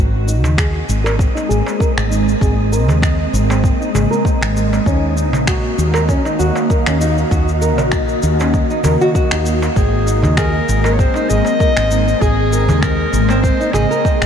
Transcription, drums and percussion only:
0.28 cabasa
0.44 darbuka ka, darbuka tek, darbuka dum, cabasa
0.58 finger snap, kick, cabasa
0.89 cabasa
1.06 darbuka tek, cabasa
1.19 kick, cabasa
1.37 darbuka ka, cabasa
1.50 darbuka ka, cabasa
1.66 darbuka tek, cabasa
1.80 kick, cabasa
1.98 finger snap, cabasa
2.12 cabasa
2.29 cabasa
2.41 kick, cabasa
2.73 cabasa
2.88 darbuka ka, darbuka tek, darbuka dum, cabasa
3.02 finger snap, kick, cabasa
3.33 darbuka ka, cabasa
3.50 darbuka ka, darbuka tek, cabasa
3.64 kick, cabasa
3.82 cabasa
3.95 darbuka tek, darbuka dum, cabasa
4.13 cabasa
4.25 kick, cabasa
4.41 finger snap, darbuka tek, cabasa
4.57 cabasa
4.73 darbuka tek, cabasa
4.86 kick, cabasa
5.17 cabasa
5.33 darbuka ka, darbuka tek, darbuka dum, cabasa
5.47 finger snap, kick, cabasa
5.79 cabasa
5.94 darbuka tek, cabasa
6.09 kick, cabasa
6.25 darbuka ka, cabasa
6.40 darbuka ka, cabasa
6.56 darbuka tek, cabasa
6.70 kick, cabasa
6.86 finger snap, cabasa
7.01 cabasa
7.18 cabasa
7.31 kick, cabasa
7.48 cabasa
7.62 cabasa
7.78 darbuka ka, darbuka tek, darbuka dum, cabasa
7.92 finger snap, kick, cabasa
8.09 cabasa
8.23 darbuka ka, cabasa
8.40 darbuka ka, darbuka tek, cabasa
8.54 kick, cabasa
8.70 cabasa
8.84 darbuka tek, darbuka dum, cabasa
9.01 cabasa
9.15 kick, cabasa
9.31 finger snap, darbuka tek, cabasa
9.46 cabasa
9.62 darbuka tek, cabasa
9.76 kick, cabasa
10.07 cabasa
10.22 darbuka ka, darbuka tek, darbuka dum, cabasa
10.37 finger snap, kick, cabasa
10.69 cabasa
10.84 darbuka tek, cabasa
10.99 kick, cabasa
11.14 darbuka ka, cabasa
11.28 darbuka ka, cabasa
11.45 darbuka tek, cabasa
11.60 kick, cabasa
11.77 finger snap, cabasa
11.91 cabasa
12.08 cabasa
12.21 kick, cabasa
12.53 cabasa
12.68 darbuka ka, darbuka tek, darbuka dum, cabasa
12.83 finger snap, kick, cabasa
13.12 darbuka ka, cabasa
13.29 darbuka ka, darbuka tek, cabasa
13.44 kick, cabasa
13.61 cabasa
13.73 darbuka tek, darbuka dum, cabasa
13.92 cabasa
14.05 kick, cabasa
14.20 finger snap, darbuka tek, cabasa

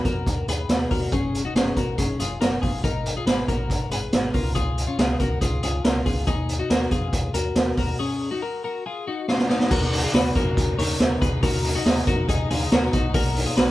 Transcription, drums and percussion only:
0.05 kick, closed hi-hat
0.27 kick, closed hi-hat
0.48 closed hi-hat
0.69 snare, closed hi-hat
0.90 kick, open hi-hat
1.12 kick, closed hi-hat
1.35 closed hi-hat
1.56 snare, closed hi-hat
1.76 kick, closed hi-hat
1.98 kick, closed hi-hat
2.20 closed hi-hat
2.41 snare, closed hi-hat
2.62 kick, open hi-hat
2.84 kick, closed hi-hat
3.06 closed hi-hat
3.27 snare, closed hi-hat
3.48 kick, closed hi-hat
3.70 kick, closed hi-hat
3.91 closed hi-hat
4.13 snare, closed hi-hat
4.34 kick, open hi-hat
4.55 kick, closed hi-hat
4.78 closed hi-hat
4.99 snare, closed hi-hat
5.20 kick, closed hi-hat
5.41 kick, closed hi-hat
5.63 closed hi-hat
5.84 snare, closed hi-hat
6.06 kick, open hi-hat
6.27 kick, closed hi-hat
6.49 closed hi-hat
6.70 snare, closed hi-hat
6.91 kick, closed hi-hat
7.13 kick, closed hi-hat
7.34 closed hi-hat
7.55 snare, closed hi-hat
7.77 kick, open hi-hat
9.28 snare
9.39 snare
9.49 snare
9.60 snare
9.71 kick, crash
9.93 hi-hat pedal, open hi-hat
10.14 snare, hi-hat pedal, open hi-hat
10.35 kick, hi-hat pedal, open hi-hat
10.57 kick, hi-hat pedal, open hi-hat
10.79 hi-hat pedal, open hi-hat
11.00 snare, hi-hat pedal, open hi-hat
11.22 kick, hi-hat pedal, open hi-hat
11.43 kick, hi-hat pedal, open hi-hat
11.64 hi-hat pedal, open hi-hat
11.86 snare, hi-hat pedal, open hi-hat
12.07 kick, hi-hat pedal, open hi-hat
12.29 kick, hi-hat pedal, open hi-hat
12.50 hi-hat pedal, open hi-hat
12.72 snare, hi-hat pedal, open hi-hat
12.93 kick, hi-hat pedal, open hi-hat
13.14 kick, hi-hat pedal, open hi-hat
13.36 hi-hat pedal, open hi-hat
13.57 snare, hi-hat pedal, open hi-hat

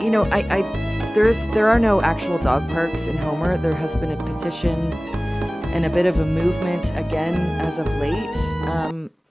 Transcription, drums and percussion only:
0.01 davul high
0.12 davul high
0.23 davul low
0.37 davul high
0.51 davul high
0.75 davul high
0.88 davul high
1.03 davul high
1.25 davul high, davul low
1.38 davul high
1.53 davul high
1.75 davul low
2.00 davul high
2.12 davul high
2.22 davul high
2.34 davul high
2.44 davul low
2.58 davul high
2.72 davul high
2.83 davul high
2.95 davul high
3.09 davul high
3.22 davul high
3.35 davul high
3.45 davul high, davul low
3.72 davul high
3.85 davul high
3.95 davul low
4.09 davul high
4.20 davul high
4.32 davul high
4.42 davul high
4.54 davul high
4.65 davul low
4.79 davul high
4.92 davul high
5.14 davul high
5.28 davul high
5.42 davul high
5.64 davul high, davul low
5.79 davul high
5.93 davul high
6.15 davul low
6.40 davul high
6.51 davul high
6.62 davul high
6.73 davul high
6.84 davul low
7.00 davul high
7.12 davul high
7.36 davul high
7.51 davul high
7.63 davul high
7.86 davul high, davul low
8.00 davul high
8.14 davul high
8.38 davul low
8.63 davul high
8.74 davul high
8.85 davul high

